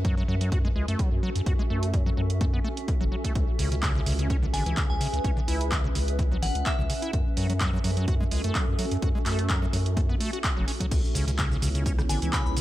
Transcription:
Already playing: F#2 C#4 F#4 A4 B4 E5
0.05 F#3, kick, closed hi-hat
0.17 F#3
0.28 F#2 F#3
0.41 F#3, closed hi-hat
0.52 F#4, kick, closed hi-hat
0.65 G#3
0.75 C#2 G#3
0.88 F#2 A3, closed hi-hat
0.99 F#3, kick, closed hi-hat
1.12 F#2
1.23 F#3
1.35 F#2, closed hi-hat
1.46 F#2 F#4, kick, closed hi-hat
1.59 G#3
1.70 F#2 A3
1.83 closed hi-hat
1.94 F#3, kick, closed hi-hat
2.06 F#3
2.17 F#2 F#3
2.30 closed hi-hat
2.41 A3, kick, closed hi-hat
2.54 B3
2.64 A3
2.77 closed hi-hat
2.88 kick, closed hi-hat
3.01 F#1 F#3
3.12 F#3
3.24 A3, kick, closed hi-hat
3.35 C#2, kick, closed hi-hat
3.54 G#4
3.59 C#2 C#3, open hi-hat
3.72 C#3 B4, closed hi-hat
3.83 C#3, kick, clap, closed hi-hat
3.95 C#3
4.06 C#2 C#3, open hi-hat
4.19 C#3, closed hi-hat
4.30 C#4, kick, closed hi-hat
4.43 D3
4.53 G#1 D3 G#5, open hi-hat
4.66 C#2 E3, closed hi-hat
4.77 C#3, kick, clap, closed hi-hat
4.90 C#2 G#5
5.01 C#3, open hi-hat
5.13 C#2, closed hi-hat
5.24 C#2 C#4, kick, closed hi-hat
5.37 D3
5.48 C#2 E4, open hi-hat
5.61 closed hi-hat
5.72 C#3, kick, clap, closed hi-hat
5.84 C#3
5.95 C#2 C#3, open hi-hat
6.08 closed hi-hat
6.19 E3, kick, closed hi-hat
6.32 F#3
6.42 G#1 E3 F#5, open hi-hat
6.55 C#2, closed hi-hat
6.66 E5, kick, clap, closed hi-hat
6.79 C#2 C#3
6.90 C#3, open hi-hat
7.02 E4, closed hi-hat
7.13 F#2, kick, closed hi-hat
7.26 A4
7.31 F#4
7.37 F#2 F#3, open hi-hat
7.50 F#3, closed hi-hat
7.60 F#3, kick, clap, closed hi-hat
7.73 F#3
7.84 F#2 F#3, open hi-hat
7.97 F#3, closed hi-hat
8.08 F#4, kick, closed hi-hat
8.21 G#3
8.31 C#2 G#3, open hi-hat
8.44 F#2 A3, closed hi-hat
8.55 F#3, kick, clap, closed hi-hat
8.68 F#2
8.79 F#3, open hi-hat
8.91 F#2, closed hi-hat
9.02 F#2 F#4, kick, closed hi-hat
9.15 G#3
9.26 F#2 A3, clap, open hi-hat
9.39 closed hi-hat
9.49 F#3, kick, clap, closed hi-hat
9.62 F#3
9.73 F#2 F#3, open hi-hat
9.86 closed hi-hat
9.97 A3, kick, closed hi-hat
10.09 B3
10.20 A3, open hi-hat
10.33 F#4, closed hi-hat
10.44 kick, clap, closed hi-hat
10.57 F#1 F#3
10.68 C#4, open hi-hat
10.80 F#3, kick, closed hi-hat
10.91 C#2 B3 E4 C#5, kick, closed hi-hat, crash, shaker
11.05 shaker
11.15 C#2 C#3 G#4, open hi-hat, shaker
11.27 C#3, closed hi-hat, shaker
11.37 C#3 B4, kick, clap, closed hi-hat, shaker
11.51 C#3, shaker
11.62 C#2 C#3, open hi-hat, shaker
11.75 C#3, closed hi-hat, shaker
11.86 C#4, kick, closed hi-hat, shaker
11.98 D3, cross-stick, shaker
12.09 G#1 D3 G#5, open hi-hat, shaker
12.22 C#2 E3, closed hi-hat, shaker
12.33 C#3 B5, kick, clap, closed hi-hat, shaker
12.46 C#2 B5, shaker
12.57 C#3, open hi-hat, shaker

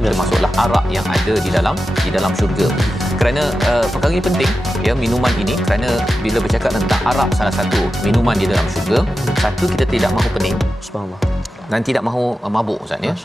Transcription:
Already playing: F#3
0.02 F#1 F#3 E5
0.13 F#1 F#4, open hi-hat
0.23 F#1 F#3 F#4, closed hi-hat
0.33 F#3 E5, kick, clap, closed hi-hat
0.44 F#1 F#4, cross-stick
0.54 F#1 F#3 E5, open hi-hat
0.64 F#1 F#3 F#4, closed hi-hat
0.74 F#5, kick, closed hi-hat
0.85 F#1 F#3 F#4
0.95 F#1 F#3 B3 F#4, open hi-hat
1.05 F#2 B3 F#5, cross-stick, closed hi-hat
1.15 F#3 F#4, kick, clap, closed hi-hat
1.26 F#1 F#3 F#4
1.36 F#1 F#5, open hi-hat
1.46 F#1 F#3 F#4, closed hi-hat
1.57 F#3 F#4, kick, cross-stick, closed hi-hat
1.67 F#1 E5
1.77 F#1 F#3 F#4, open hi-hat
1.87 F#1 F#3 F#4, closed hi-hat
1.98 E5, kick, clap, closed hi-hat
2.08 F#1 F#3 B3 F#4
2.18 F#1 F#3 B3 E5, cross-stick, open hi-hat
2.29 F#2 F#4, closed hi-hat
2.39 F#3 F#5, kick, closed hi-hat
2.49 C#2 F#3 F#4
2.59 C#2 F#4, open hi-hat
2.70 C#2 F#3 A3 F#5, cross-stick, closed hi-hat
2.80 F#3 A3 F#4, kick, clap, closed hi-hat
2.90 F#1 F#4
3.00 F#1 F#3 F#5, open hi-hat
3.11 F#1 F#3 F#4, closed hi-hat
3.21 F#4, kick, closed hi-hat
3.31 F#1 F#3 E5, cross-stick
3.42 F#1 F#4, open hi-hat
3.52 F#1 G3 F#4, closed hi-hat
3.62 E3 F#5, kick, clap, closed hi-hat
3.72 F#1 F#4
3.83 F#1 F#4 G5, cross-stick, open hi-hat
3.93 F#1 F#3 F#4, closed hi-hat
4.03 F#3 E5, kick, closed hi-hat
4.13 F#1 F#3 F#4
4.24 F#1 B3 F#4, cross-stick, open hi-hat
4.34 F#2 F#3 B3 E5, closed hi-hat
4.44 F#3 F#4, kick, clap, closed hi-hat
4.55 F#1 F#4
4.65 F#1 F#3 B3 F#5, open hi-hat
4.75 F#1 F#3 F#4, cross-stick, closed hi-hat
4.85 F#4, kick, closed hi-hat
4.96 F#1 F#3 C#5
5.06 F#1 F#3 F#4, open hi-hat
5.16 F#1 F#4, closed hi-hat
5.26 F#3 D5, kick, clap, closed hi-hat
5.37 F#1 F#3 F#4, cross-stick
5.47 F#1 D5, open hi-hat
5.57 F#2 F#3 F#4, closed hi-hat
5.68 F#3 F#5, kick, closed hi-hat
5.78 C#2 F#4
5.88 C#2 F#3 A3 F#4, cross-stick, open hi-hat
5.98 C#2 F#3 A3 F#5, closed hi-hat
6.09 F#4, kick, clap, closed hi-hat
6.19 F#1 F#3 F#4
6.29 F#1 F#3 F#5, open hi-hat
6.39 F#1 F#4, closed hi-hat
6.50 F#3 F#4, kick, cross-stick, closed hi-hat
6.60 F#1 F#3 E5
6.70 F#1 F#4, open hi-hat
6.81 F#1 F#3 F#4, closed hi-hat
6.91 F#3 E5, kick, clap, closed hi-hat
7.01 F#1 F#4, cross-stick
7.11 F#1 F#3 E5, open hi-hat
7.22 F#1 F#3 F#4, closed hi-hat
7.32 F#5, kick, closed hi-hat
7.42 F#1 F#3 F#4
7.52 F#1 F#3 B3 F#4, open hi-hat
7.63 F#2 B3 F#5, cross-stick, closed hi-hat
7.73 F#3 F#4, kick, clap, closed hi-hat
7.83 F#1 F#3 F#4
7.94 F#1 F#5, open hi-hat
8.04 F#1 F#3 F#4, closed hi-hat
8.14 F#3 F#4, kick, cross-stick, closed hi-hat
8.24 F#1 E5
8.35 F#1 F#3 F#4, open hi-hat
8.45 F#1 F#3 F#4, closed hi-hat
8.55 E5, kick, clap, closed hi-hat
8.65 F#1 F#3 B3 F#4
8.76 F#1 F#3 B3 E5, cross-stick, open hi-hat
8.86 F#2 F#4, closed hi-hat
8.96 F#3 F#5, kick, closed hi-hat
9.07 C#2 F#3 F#4
9.17 C#2 F#4, open hi-hat
9.27 C#2 F#3 A3 F#5, cross-stick, closed hi-hat
9.37 F#3 A3 F#4, kick, clap, closed hi-hat
9.48 F#1 F#4
9.58 F#1 F#3 F#5, open hi-hat
9.68 F#1 F#3 F#4, closed hi-hat
9.78 F#4, kick, closed hi-hat
9.89 F#1 F#3 E5, cross-stick
9.99 F#1 F#4, clap, open hi-hat
10.09 F#1 E3 F#4, closed hi-hat
10.20 F#3 D5, kick, clap, closed hi-hat
10.30 F#1 F#4
10.40 F#1 G3 C#5, cross-stick, open hi-hat
10.50 F#1 F#3 F#4, closed hi-hat
10.61 F#1 F#3 C#5, kick
11.22 F#1 F#3 C#5, kick

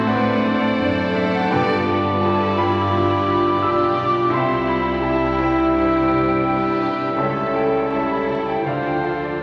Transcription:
Already playing: A1 A2 A3 C4 D4 C5 D5 F#5 G5 A5 B5 C6 D6
0.07 A2 D4 B4 C5 D5 F#5
0.45 A3 A4
0.80 F#1 F#2 D4 C5
1.15 A3 E5
1.35 F#5
1.50 G1 G2 G3 B3 F4 B4 D5 G5
1.88 D4 B4
2.21 E4 G4 A4 A5
2.57 D4 F5 G5 B5
2.91 D3 G4 B4
3.27 D4
3.62 B1 B2 D4 G4 G5 B5 E6
3.96 D4 D6
4.30 C2 C3 C4 E4 G4 E5 C6
4.34 E5 G5 C6
4.66 E4 B5
5.01 E4 G4 A5
5.37 E4 C5 E5 G5
5.73 G2 E4 G4 C5
6.09 D4 E4
6.44 G4 B4
6.80 E4
7.16 C#2 C#3 G3 C#4 A4 C#5 E5
7.53 E4 G5
7.89 G3 E4 A4 A5
7.94 C#5 E5
8.08 B5
8.27 E4 A5
8.46 G5
8.63 D2 D3 F3 D4 F4 A4 C5 F5
8.68 C5 D5
8.84 G5
9.03 F4 A4 F5
9.24 D5

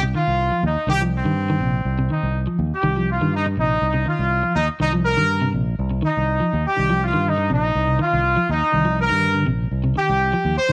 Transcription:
Already playing: C2
0.03 C3
0.14 D#3 F4
0.27 C2
0.52 F3
0.63 D#2 D#4
0.76 muted fingered electric bass stroke
0.87 C2 D#3 G4
1.01 F3
1.15 C4
1.24 G2 D#3
1.50 D#3
1.60 A#1 C3
1.85 C2
1.99 C3
2.10 D#3 D#4
2.23 C2
2.47 F3
2.59 D#2
2.72 G4, muted fingered electric bass stroke
2.83 C2 D#3
2.96 F3
3.11 F4
3.21 G2 D#3
3.35 D#4
3.46 muted clean electric guitar stroke
3.57 A#1 C3 D#4
3.82 C2
3.94 C3
4.06 D#3 F4
4.19 C2
4.43 F3
4.56 D#2 D#4
4.69 muted fingered electric bass stroke
4.80 C2 D#3 D#4
4.93 F3
5.05 A#4
5.17 G2 D#3
5.41 C3
5.53 A#1 C3
5.79 C2
5.91 C3
6.02 D#3 D#4
6.17 C2
6.40 F3
6.53 D#2
6.67 G4
6.77 C2 D#3
6.90 F3
7.04 F4
7.13 G2 D#3
7.28 D#4
7.38 muted clean electric guitar stroke
7.50 A#1 C3 D#4
7.75 C2
7.87 C3
7.99 D#3 F4
8.13 C2
8.36 F3
8.49 D#2 D#4
8.63 muted fingered electric bass stroke
8.72 C2 D#3
8.85 F3
9.01 A#4
9.10 G2 D#3
9.34 D3
9.46 A#1 C3
9.71 C2
9.84 C3
9.96 D#3 G4
10.09 C2
10.33 F3
10.45 D#2
10.58 C5, muted fingered electric bass stroke
10.69 D#3

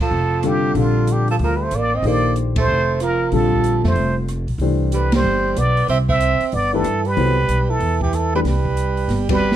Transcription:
0.02 F3 A4
0.11 F1
0.43 D3 G3 C4 F4 G4 A4, cross-stick, closed hi-hat
0.75 A#1 D3 G3 C4 F4 A4, open hi-hat
1.07 D3, closed hi-hat
1.12 G4
1.28 F3 A4, open hi-hat
1.39 D2, open hi-hat
1.43 F3 A#4
1.56 G3 B4
1.63 A3 C5
1.71 A1 D5, cross-stick, closed hi-hat
1.76 A#3
1.95 C4 D#5
2.02 A#1 D#3 D4 G4 A4 C5, open hi-hat
2.07 A#3 D5
2.36 closed hi-hat
2.56 A3 C5, kick, ride
2.67 F1
3.00 F3 A#4, cross-stick, closed hi-hat
3.32 A#1 D3 F3 G3 C4 F4 A4, open hi-hat
3.52 kick
3.64 closed hi-hat
3.84 F2 A3 C5, snare
3.95 F1, open hi-hat
4.28 cross-stick, closed hi-hat
4.47 A#1, open hi-hat
4.58 C2 E3 A3 D4 G4, open hi-hat
4.62 C5
4.92 G3 B4, closed hi-hat
5.12 G3 C5, snare, ride
5.24 G1
5.56 B1 B3 D5, cross-stick, closed hi-hat
5.77 open hi-hat
5.88 C2 C4 E5, open hi-hat
6.09 C4 E5, kick
6.20 closed hi-hat
6.40 muted upright bass stroke, open hi-hat
6.52 G1 B3 D5, open hi-hat
6.73 E3 A3 D4 G4 A4 B4
6.84 G2, cross-stick, closed hi-hat
7.05 G3 B4, open hi-hat
7.17 C2 F#3 B3 E4 A4 C5, open hi-hat
7.48 B1, closed hi-hat
7.70 E3 A4
7.80 E2, open hi-hat
8.01 E3 G4, kick
8.13 E3 A4, cross-stick, closed hi-hat
8.34 E3 G3 A3 D4 G4 B4
8.44 C2 G3 B4, snare, open hi-hat
8.65 kick
8.77 closed hi-hat
8.97 open hi-hat
9.08 G1, snare, open hi-hat
9.29 G3 C4 F#4 B4 D5, kick, ride
9.52 snare

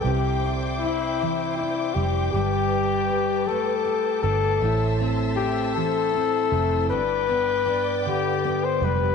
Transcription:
Already playing: D3 G3 B3 G5 D6
0.03 C2 C3 E4 G4 C5 E5
0.44 D4
0.79 E4
0.83 E4
1.22 E3
1.57 D4 E4
1.94 F1 G3 G4
2.32 G1 G3 G4 B4 A5
2.73 G4
3.10 B4
3.47 A3 A4
3.85 G4
4.22 G1 D4 A4
4.61 A1 A2 E4 C5 E5 E6
5.00 C4
5.36 E4 G4
5.75 E3 A4
6.14 C4
6.52 F1 A3
6.89 G1 G2 D4 B4 D5 G5 D6
7.28 B3
7.66 D4
8.05 D3 G4
8.45 B3
8.64 C5
8.82 F1 G3 B4

